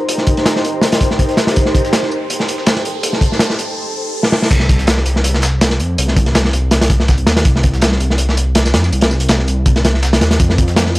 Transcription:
Already playing: D#4 G4 A#4 C5, riser
0.09 closed hi-hat, tambourine
0.18 snare
0.27 kick, closed hi-hat, tambourine
0.37 snare, closed hi-hat
0.46 snare, closed hi-hat, tambourine
0.56 snare
0.64 closed hi-hat, tambourine
0.81 snare, closed hi-hat, tambourine
0.92 snare, closed hi-hat
1.00 kick, closed hi-hat, tambourine
1.11 snare
1.19 kick, closed hi-hat, tambourine
1.29 snare, closed hi-hat
1.37 snare, closed hi-hat, tambourine
1.47 snare, closed hi-hat
1.56 A4, kick, closed hi-hat, tambourine
1.66 snare
1.75 kick, closed hi-hat, tambourine
1.85 snare, closed hi-hat
1.93 snare, closed hi-hat, tambourine
2.03 snare
2.12 tambourine
2.30 closed hi-hat, tambourine
2.40 snare
2.48 closed hi-hat, tambourine
2.58 snare
2.66 snare, closed hi-hat, tambourine
2.77 snare, closed hi-hat
2.85 closed hi-hat, tambourine
3.03 closed hi-hat, tambourine
3.13 snare
3.21 kick, closed hi-hat
3.32 snare
3.39 snare, closed hi-hat, tambourine
3.50 snare
3.59 closed hi-hat, tambourine
4.23 snare
4.32 snare
4.42 snare
4.50 C2, kick, closed hi-hat, crash, tambourine
4.60 snare
4.69 kick, closed hi-hat, tambourine
4.79 snare, closed hi-hat
4.87 C2, snare, closed hi-hat, tambourine
4.98 snare
5.06 C2, closed hi-hat, tambourine
5.16 snare
5.24 closed hi-hat, tambourine
5.34 snare
5.42 snare, closed hi-hat, tambourine
5.61 snare, closed hi-hat, tambourine
5.70 snare, closed hi-hat
5.80 F2, closed hi-hat, tambourine
5.98 C2, closed hi-hat, tambourine
6.08 snare
6.17 kick, closed hi-hat, tambourine
6.26 snare, closed hi-hat
6.35 C2, snare, closed hi-hat, tambourine
6.45 snare
6.53 C2, closed hi-hat, tambourine
6.71 snare, closed hi-hat, tambourine
6.81 snare, closed hi-hat
6.90 kick, closed hi-hat, tambourine
7.00 snare
7.08 kick, snare, closed hi-hat, tambourine
7.18 closed hi-hat
7.27 D#2, snare, closed hi-hat, tambourine
7.37 snare, closed hi-hat
7.45 C2, kick, closed hi-hat, tambourine
7.56 snare
7.63 kick, closed hi-hat, tambourine
7.74 snare, closed hi-hat
7.82 C2, snare, closed hi-hat, tambourine
7.92 snare
8.00 C2, closed hi-hat, tambourine
8.10 snare
8.18 closed hi-hat, tambourine
8.29 snare
8.37 closed hi-hat, tambourine
8.55 snare, closed hi-hat, tambourine
8.65 snare, tambourine
8.74 F2, snare, closed hi-hat
8.84 snare, tambourine
8.92 C2, closed hi-hat, tambourine
9.01 snare, closed hi-hat
9.11 snare, tambourine
9.20 closed hi-hat
9.29 C2, snare, closed hi-hat, tambourine
9.39 snare
9.48 C2, closed hi-hat, tambourine
9.66 kick, closed hi-hat, tambourine
9.76 snare, closed hi-hat
9.84 snare, closed hi-hat, tambourine
9.94 snare
10.03 snare, closed hi-hat, tambourine
10.13 snare, closed hi-hat
10.21 D#2, snare, closed hi-hat, tambourine
10.31 snare, closed hi-hat
10.40 F2, kick, closed hi-hat, tambourine
10.50 snare
10.58 kick, closed hi-hat, tambourine
10.68 snare, closed hi-hat
10.76 F2, snare, closed hi-hat, tambourine
10.86 snare
10.95 F2, tambourine

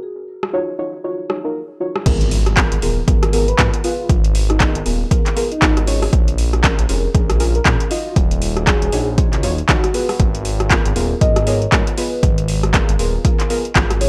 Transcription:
Already playing: F#4
0.43 cross-stick
0.53 D#4 F4 F#4 C#5
0.79 D#4 F4 F#4 C#5
1.04 D#4 F4 F#4 C#5
1.29 D#4 F4 F#4 C#5, cross-stick
1.44 D#4 F4 F#4 A#4
1.80 D#4 F4 F#4 C#5
1.96 cross-stick
2.06 G#1 B3 F4 G#4 A#4, kick, closed hi-hat, crash, impact
2.21 closed hi-hat
2.31 open hi-hat
2.46 cross-stick, closed hi-hat
2.57 B3 F4 G#4 A#4, kick, clap, closed hi-hat
2.72 G#1, closed hi-hat
2.82 D#1 B3 F4 G#4 A#4, open hi-hat
3.08 G#1 B3 F4 G#4 A#4, kick, closed hi-hat
3.23 cross-stick, closed hi-hat
3.33 B3 F4 G#4 A#4, open hi-hat
3.48 B4, closed hi-hat
3.58 G#2 B3 F4 G#4 A#4, kick, clap, closed hi-hat
3.74 closed hi-hat
3.84 B3 F4 G#4 B4, open hi-hat
3.99 F4
4.09 G#1, kick, closed hi-hat
4.24 closed hi-hat
4.35 open hi-hat
4.50 D#4, cross-stick, closed hi-hat
4.60 B3 D#4 F4 G#4 A#4, kick, clap, closed hi-hat
4.75 G#1, closed hi-hat
4.85 D#1 B3 F4 G#4 A#4, open hi-hat
5.11 B3 F4 G#4 A#4, kick, closed hi-hat
5.26 clap, closed hi-hat
5.36 B3 F4 G#4 A#4, open hi-hat
5.52 D#4, closed hi-hat
5.62 G#1 B3 F4 G#4 A#4, kick, clap, closed hi-hat
5.77 cross-stick, closed hi-hat
5.87 C#4 F4 G#4 C#5, open hi-hat
6.02 cross-stick, open hi-hat
6.13 A#1, kick, closed hi-hat
6.28 closed hi-hat
6.38 open hi-hat
6.53 cross-stick, closed hi-hat
6.64 C#4 F4 G#4 A#4, kick, clap, closed hi-hat
6.79 A#1, closed hi-hat
6.89 F1 C#4 F4 G#4 A#4, open hi-hat
7.14 A#1 C#4 F4 G#4 A#4, kick, closed hi-hat
7.30 cross-stick, closed hi-hat
7.40 C#4 F4 G#4 A#4, open hi-hat
7.55 A#4, closed hi-hat
7.65 A#2 C#4 F4 G#4 A#4, kick, clap, closed hi-hat
7.80 closed hi-hat
7.90 D#4 F4 F#4 D#5, open hi-hat
8.06 F4
8.16 D#1, kick, closed hi-hat
8.31 closed hi-hat
8.42 open hi-hat
8.57 cross-stick, closed hi-hat
8.67 D#4 F4 F#4 G#4 C#5, kick, clap, closed hi-hat
8.82 D#1, closed hi-hat
8.92 A#1 D#4 F4 F#4 C#5, open hi-hat
9.18 D#4 F4 F#4 C#5, kick, closed hi-hat
9.33 C#2, clap, closed hi-hat
9.43 D#1 D#4 F4 F#4 C#5, open hi-hat
9.58 closed hi-hat
9.69 D#2 D#4 F4 F#4 C#5, kick, clap, closed hi-hat
9.84 cross-stick, closed hi-hat
9.94 B3 F4 G#4 B4, open hi-hat
10.09 cross-stick, open hi-hat
10.20 G#1, kick, closed hi-hat
10.35 closed hi-hat
10.45 open hi-hat
10.60 cross-stick, closed hi-hat
10.70 B3 F4 G#4 A#4, kick, clap, closed hi-hat
10.85 G#1, closed hi-hat
10.96 D#1 B3 F4 G#4 A#4, open hi-hat
11.21 G#1 B3 F4 G#4 A#4 D#5, kick, closed hi-hat
11.36 cross-stick, closed hi-hat
11.47 B3 F4 G#4 A#4 C#5, open hi-hat
11.62 closed hi-hat
11.72 G#2 B3 F4 G#4 A#4, kick, clap, closed hi-hat
11.87 closed hi-hat
11.97 B3 F4 G#4 B4, open hi-hat
12.23 G#1, kick, closed hi-hat
12.38 closed hi-hat
12.48 open hi-hat
12.63 cross-stick, closed hi-hat
12.74 B3 F4 G#4 A#4, kick, clap, closed hi-hat
12.89 G#1, closed hi-hat
12.99 D#1 B3 F4 G#4 A#4, open hi-hat
13.24 B3 F4 G#4 A#4, kick, closed hi-hat
13.40 clap, closed hi-hat
13.50 B3 F4 G#4 A#4, open hi-hat
13.65 closed hi-hat
13.75 G#1 B3 F4 G#4 A#4, kick, clap, closed hi-hat
13.90 cross-stick, closed hi-hat
14.01 C#4 F4 G#4 C#5, open hi-hat

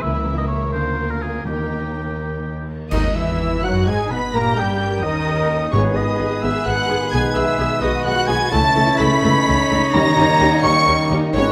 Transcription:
Already playing: E3 E4
0.02 C#2 C#3 A#3 A#4 E5
0.27 A#3
0.38 D#5
0.48 E4 A#4 C#5
0.72 D2 D3 A#3 F4 C5 F5
0.97 A#3
1.11 A#4
1.21 F4 G#4 A#4
1.45 D#2 D#3 D#4 G4 G5
1.70 A#4
1.94 A#3
2.18 A#4
2.42 D#4
2.67 A#3
2.91 D#2 G#2 D#3 D#4 D#5 D#6, concert bass drum, crash
3.15 E2 E3 B3 E4 E5 E6
3.39 G#4
3.62 F#2 F#3 D#4 F#4 B4 F#5 F#6
3.86 G#2 G#3 G#4 G#5 G#6
4.10 B2 B3 D#4 B4 B5 B6
4.33 G2 A#2 A#3 G4 A#4 A#5 A#6
4.56 G2 G3 C#4 G4 G5 G6
4.80 A#4
5.02 D#2 D#3 D#4 A#4 C#5 D#5 D#6
5.26 A#4
5.49 D#4
5.71 G#1 G#2 D#3 G#3 B3 D#4 G#4 B4 C#5 C#6
5.94 G#1 B3 G#4 D#5 D#6
6.18 G#1 B3 G#4
6.42 G#1 B3 G#4 B4 E5 E6
6.66 G#1 B3 G#4 F#5 F#6
6.89 G#1 B3 D#4 G#4
7.11 B1 B2 B3 G#4 G#5 G#6
7.34 B1 B3 G#4 E5 E6
7.59 B1 B3 G#4
7.81 B1 B3 F#4 G#4 B4 D#5 D#6
8.04 B1 B3 G#4 F#5 F#6
8.27 B1 B3 D#4 G#4 G#5 G#6
8.50 C#2 C#3 E3 A3 C#4 E4 A4 C#5 A5 A6
8.75 C#2 A3 C#4 A4
8.98 C#2 A3 A4 B5 B6
9.23 C#2 A3 D#4 A4
9.47 C#2 A3 A4
9.69 C#2 A3 C#4 A4
9.92 D#2 D#3 G3 A#3 C#4 D#4 G4 A#5 A#6
10.17 D#2 C#4 G4
10.39 D#2 C#4 G4 A#4
10.62 D#2 C#4 G4 C#5 C#6 C#7
10.86 D#2 C#4 G4 A#4
11.10 D#2 C#4 G4
11.33 G#1 G#2 G#3 B3 C#4 G#4 B4 C#5 C#6

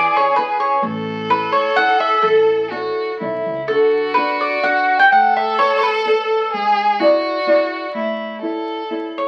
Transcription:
Already playing: E4 G#4 B4 D5
0.16 C#5
0.36 E4 G#4 B4
0.60 C#5
0.82 A1 A3 A4
1.29 E4 A4 B4 C#5
1.52 C#5
1.76 E4 A4 C#5 F#5
2.00 E5
2.22 A1 A4
2.27 E3
2.70 E4 F#4 A4 C#5
3.19 B1 E4 A4 C#5
3.46 C#2
3.68 D3 F#4 A4
4.14 D4 F#4 B4
4.18 A4
4.41 D5
4.63 D4 F#4 A4 F#5
4.99 G5
5.09 A3 A4 F#5
5.36 E5
5.59 A4 B4 C#5
5.79 C#5
5.83 B4
6.05 A4 B4 C#5
6.52 G#3 G#4
7.00 E4 F#4 G#4 D5
7.47 E4 G#4 D5
7.94 A3 E4
8.41 E4 A4 C#5
8.90 E4 A4 C#5
9.18 C#5

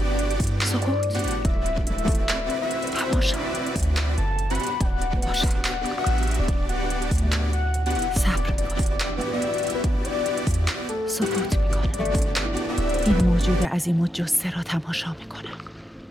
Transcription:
Already playing: G1 B3 D4 F#4 G4 A4 D5
0.00 D5
0.19 closed hi-hat
0.31 closed hi-hat
0.40 G2, kick, closed hi-hat, open hi-hat
0.47 closed hi-hat
0.61 clap, closed hi-hat
0.82 D5, closed hi-hat
1.03 closed hi-hat
1.14 B3 D4 F#4 G4 D5 F#5, closed hi-hat
1.19 closed hi-hat
1.24 G1 B3 D4 F#4 G4 F#5, closed hi-hat
1.28 closed hi-hat
1.31 closed hi-hat
1.45 D1 C4 E4 F#4 B4 D5 E5, kick, closed hi-hat
1.66 closed hi-hat
1.77 kick
1.87 E5, closed hi-hat
1.98 closed hi-hat
2.08 kick, closed hi-hat, open hi-hat
2.15 closed hi-hat
2.20 E5
2.29 clap, closed hi-hat
2.50 closed hi-hat
2.61 C4 E4 F#4 B4 E5
2.71 closed hi-hat
2.82 closed hi-hat
2.87 closed hi-hat
2.92 C4 E4 F#4 B4 E5, closed hi-hat
2.96 closed hi-hat
2.99 closed hi-hat
3.03 C5
3.13 C4 E4 F#4 B4 D5, kick, closed hi-hat
3.34 E5, closed hi-hat
3.55 closed hi-hat
3.66 closed hi-hat
3.76 D2, kick, closed hi-hat, open hi-hat
3.83 closed hi-hat
3.97 clap, closed hi-hat
4.18 F#1 A5, closed hi-hat
4.39 closed hi-hat
4.50 C4 E4 F#4 B4 F#5 B5, closed hi-hat
4.55 closed hi-hat
4.60 B3 D4 F#4 G4 F#5, closed hi-hat
4.63 closed hi-hat
4.67 closed hi-hat
4.80 D1 B3 D4 F#4 G4 D5 F#5, kick, closed hi-hat
5.02 closed hi-hat
5.13 kick
5.22 F#5, closed hi-hat
5.34 closed hi-hat
5.43 kick, open hi-hat
5.47 closed hi-hat
5.51 closed hi-hat
5.55 F#5
5.65 clap, closed hi-hat
5.86 closed hi-hat
5.97 B3 D4 F#4 G4 E5 F#5
6.06 A1, closed hi-hat
6.18 closed hi-hat
6.23 closed hi-hat
6.27 B3 D4 F#4 G4 E5, closed hi-hat
6.31 closed hi-hat
6.34 closed hi-hat
6.39 D1 D5
6.48 D1 B3 D4 F#4 G4 D5, kick, closed hi-hat
6.69 F#5, closed hi-hat
6.90 closed hi-hat
7.02 closed hi-hat
7.11 D2, kick, closed hi-hat, open hi-hat
7.18 closed hi-hat
7.32 clap, closed hi-hat
7.53 F#5, closed hi-hat
7.74 closed hi-hat
7.86 B3 D4 F#4 G4 F#5, closed hi-hat
7.90 closed hi-hat
7.95 E1 B3 E4 F#4 G4 F#5, closed hi-hat
7.99 closed hi-hat
8.02 closed hi-hat
8.16 E1 B3 E4 F#4 G4 D5, kick, closed hi-hat
8.37 closed hi-hat
8.49 kick
8.58 D5, closed hi-hat
8.70 closed hi-hat
8.79 kick, closed hi-hat, open hi-hat
8.86 closed hi-hat
8.90 D5
9.00 clap, closed hi-hat
9.21 closed hi-hat
9.32 B3 E4 F#4 G4 D5 E5
9.42 closed hi-hat
9.54 closed hi-hat
9.58 closed hi-hat
9.63 B3 E4 F#4 G4 E5, closed hi-hat
9.67 closed hi-hat
9.70 closed hi-hat
9.75 B4
9.84 B3 E4 F#4 G4 D5, kick, closed hi-hat
10.05 D5, closed hi-hat
10.26 closed hi-hat
10.37 closed hi-hat
10.47 E2, kick, closed hi-hat, open hi-hat
10.54 closed hi-hat
10.68 clap, closed hi-hat
10.89 A4, closed hi-hat
11.10 closed hi-hat
11.21 B3 E4 F#4 G4 F#5, closed hi-hat
11.26 closed hi-hat
11.31 B3 E4 F#4 G4 F#5, closed hi-hat
11.35 closed hi-hat
11.38 closed hi-hat
11.52 G1 B3 D4 F#4 G4 D5, kick, closed hi-hat
11.73 closed hi-hat
11.84 kick
11.94 D5, closed hi-hat
12.05 closed hi-hat
12.15 kick, closed hi-hat, open hi-hat
12.22 closed hi-hat
12.26 D5
12.36 clap, closed hi-hat
12.57 closed hi-hat
12.68 B3 D4 F#4 G4 D5 E5
12.78 D1, closed hi-hat
12.89 closed hi-hat
12.94 closed hi-hat
12.99 B3 D4 F#4 G4 E5, closed hi-hat
13.03 closed hi-hat
13.06 closed hi-hat
13.10 D1 B4
13.20 G1 B3 D4 F#4 G4 D5, kick, closed hi-hat
13.40 D5, closed hi-hat
13.62 closed hi-hat

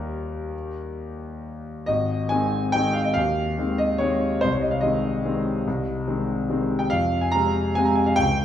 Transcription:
Already playing: D#2 D#3 G3 A#3 A#4
1.86 G#1 D#5
2.29 D#3 G#3 C4 G#5
2.72 D#3 G#3 C4 G5
2.93 F5
3.04 D#5
3.14 D#2 F5
3.58 D#3 G#3 C4
3.78 D#5
3.98 D#3 G#3 C4 C#5
4.41 C2 C5
4.52 C#5
4.61 D#5
4.71 F5
4.81 D#3 G#3 C4 D#5
5.25 D#3 G#3 C4
5.67 C2
6.07 D#3 G#3 C4
6.49 D#3 G#3 C4
6.79 G5
6.90 F2 F5
7.21 G#5
7.31 C3 G#3 C4 A#5
7.75 C3 G#3 C4 G#5
7.85 A#5
7.95 G#5
8.06 F5
8.16 C#2 G5

